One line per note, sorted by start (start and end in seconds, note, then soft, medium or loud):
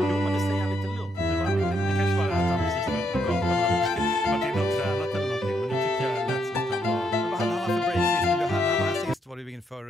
0.00 0.97 G2 soft
0.00 0.60 D4 medium
0.00 0.87 B4 soft
0.00 0.97 B5 soft
1.16 1.48 E2 medium
1.16 1.49 E4 soft
1.16 1.44 E5 medium
1.46 1.62 G2 medium
1.46 1.65 G4 medium
1.46 1.52 G5 medium
1.60 1.76 F2 medium
1.60 1.74 F4 soft
1.60 1.73 F5 soft
1.74 2.30 G2 medium
1.74 2.32 G4 medium
1.74 2.28 G4 soft
1.74 2.29 G5 medium
2.30 2.58 F2 medium
2.30 2.58 F4 medium
2.30 2.89 A4 soft
2.30 2.58 F5 medium
2.59 2.68 E2 medium
2.59 2.67 E4 medium
2.59 2.89 E5 medium
2.86 2.95 D2 medium
2.86 2.94 D4 medium
2.86 3.44 B4 medium
2.86 3.17 D5 medium
3.13 3.20 C2 medium
3.13 3.19 C4 medium
3.13 3.32 C5 medium
3.27 3.41 F2 medium
3.27 3.33 F4 medium
3.27 3.42 F5 medium
3.41 3.49 F2 medium
3.41 3.68 F4 medium
3.41 3.97 A4 medium
3.41 3.87 F5 medium
3.68 3.77 F2 soft
3.68 3.96 F4 medium
3.85 3.97 G5 medium
3.97 4.05 D2 medium
3.97 4.25 F4 medium
3.97 4.55 A4 medium
3.97 4.25 A5 medium
4.25 4.33 D2 medium
4.25 4.54 F4 medium
4.25 4.31 F5 medium
4.41 4.47 E5 medium
4.54 4.62 G2 medium
4.54 4.83 G4 soft
4.54 5.07 B4 medium
4.54 5.12 D5 medium
4.84 4.92 G2 soft
4.84 5.13 G4 soft
5.12 5.20 G2 soft
5.12 5.42 G4 soft
5.12 5.43 D5 medium
5.42 5.50 G2 soft
5.42 5.70 G4 soft
5.42 5.70 B4 soft
5.70 5.79 C3 medium
5.70 5.99 G4 soft
5.70 6.29 A4 medium
5.70 6.10 E5 medium
5.99 6.07 C3 soft
5.99 6.27 G4 soft
6.15 6.20 F5 medium
6.28 6.36 C3 soft
6.28 6.84 G4 soft
6.28 6.55 G4 soft
6.28 6.36 G5 medium
6.55 6.63 C3 soft
6.55 6.83 G4 soft
6.55 6.61 A5 medium
6.72 6.77 G5 medium
6.83 6.92 A2 medium
6.83 7.11 F4 medium
6.83 7.40 A4 medium
6.83 6.92 F5 medium
7.12 7.20 A2 soft
7.12 7.39 F4 medium
7.12 7.20 E5 medium
7.38 7.46 A2 medium
7.38 8.51 F4 medium
7.38 7.67 F4 soft
7.38 7.48 D5 medium
7.66 7.74 A2 medium
7.66 7.95 F4 medium
7.66 7.73 C5 medium
7.82 7.87 F5 medium
7.95 8.03 F2 medium
7.95 8.22 F4 medium
7.95 8.23 A5 medium
8.22 8.30 F2 soft
8.22 8.50 F4 medium
8.22 8.32 F5 medium
8.49 8.58 G2 medium
8.49 8.78 F4 medium
8.49 9.07 G4 medium
8.49 8.92 E5 medium
8.78 8.86 G2 medium
8.78 9.07 F4 soft
8.95 9.00 D5 medium
9.08 9.14 C3 medium
9.08 9.14 E4 soft
9.08 9.14 C5 medium